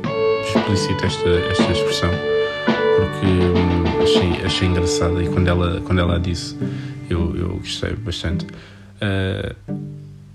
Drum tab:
CC |----------------|----------------|x---------------|----------------|
HH |x---x---x-x-x---|x---x-----------|----------------|----------------|
SD |----o-------o---|----o---oooooooo|----------------|----------------|
BD |o-------o-------|o-------o-------|o---------------|----------------|